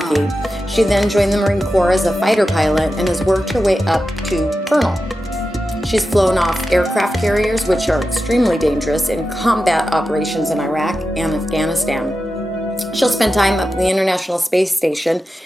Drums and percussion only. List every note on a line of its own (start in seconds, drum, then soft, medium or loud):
0.01 finger snap medium
0.15 finger snap medium
0.15 closed hi-hat medium
0.30 closed hi-hat soft
0.45 cross-stick loud
0.45 closed hi-hat soft
0.59 closed hi-hat soft
0.74 open hi-hat medium
0.88 closed hi-hat medium
1.03 finger snap medium
1.03 closed hi-hat soft
1.17 kick medium
1.17 closed hi-hat soft
1.32 closed hi-hat medium
1.46 kick loud
1.46 closed hi-hat medium
1.61 kick loud
1.61 closed hi-hat soft
1.97 closed hi-hat medium
2.05 closed hi-hat soft
2.34 finger snap medium
2.34 closed hi-hat soft
2.48 finger snap medium
2.48 closed hi-hat medium
2.63 closed hi-hat soft
2.77 finger snap medium
2.77 kick loud
2.77 cross-stick loud
2.77 closed hi-hat soft
2.92 closed hi-hat soft
2.94 closed hi-hat soft
2.97 closed hi-hat soft
2.99 closed hi-hat soft
3.02 closed hi-hat soft
3.04 finger snap medium
3.04 kick medium
3.04 closed hi-hat soft
3.07 closed hi-hat medium
3.21 kick loud
3.28 closed hi-hat soft
3.36 closed hi-hat soft
3.50 finger snap medium
3.50 kick medium
3.50 closed hi-hat soft
3.65 closed hi-hat medium
3.80 closed hi-hat medium
3.94 kick loud
3.94 closed hi-hat medium
4.09 finger snap soft
4.09 closed hi-hat soft
4.18 finger snap soft
4.28 finger snap soft
4.28 closed hi-hat medium
4.38 closed hi-hat medium
4.52 closed hi-hat soft
4.67 finger snap medium
4.67 closed hi-hat soft
4.74 closed hi-hat medium
4.81 finger snap medium
4.96 closed hi-hat medium
5.11 cross-stick loud
5.11 closed hi-hat soft
5.25 closed hi-hat soft
5.32 open hi-hat medium
5.54 closed hi-hat medium
5.69 closed hi-hat medium
5.83 kick medium
5.83 closed hi-hat soft
5.98 finger snap medium
6.12 kick loud
6.12 closed hi-hat medium
6.27 closed hi-hat medium
6.41 finger snap soft
6.41 closed hi-hat soft
6.45 finger snap soft
6.49 finger snap soft
6.52 finger snap soft
6.56 finger snap soft
6.56 open hi-hat medium
6.60 finger snap soft
6.64 finger snap medium
6.67 finger snap medium
6.67 closed hi-hat medium
6.85 closed hi-hat medium
7.00 finger snap medium
7.07 closed hi-hat soft
7.14 finger snap medium
7.14 closed hi-hat soft
7.17 closed hi-hat medium
7.19 closed hi-hat medium
7.22 closed hi-hat medium
7.24 closed hi-hat medium
7.27 closed hi-hat medium
7.36 closed hi-hat medium
7.44 cross-stick loud
7.44 closed hi-hat medium
7.58 finger snap medium
7.58 closed hi-hat soft
7.65 closed hi-hat loud
7.73 cross-stick medium
7.87 closed hi-hat medium
8.02 cross-stick medium
8.02 closed hi-hat medium
8.16 cross-stick medium
8.31 closed hi-hat loud
8.46 cross-stick soft
8.46 closed hi-hat medium
8.53 cross-stick medium
8.60 cross-stick medium
8.67 cross-stick medium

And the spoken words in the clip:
cookie. She then joined the Marine Corps as a fighter pilot and has worked her way up to colonel. She's flown off aircraft carriers, which are extremely dangerous in combat operations in Iraq and Afghanistan. She'll spend time up in the International Space Station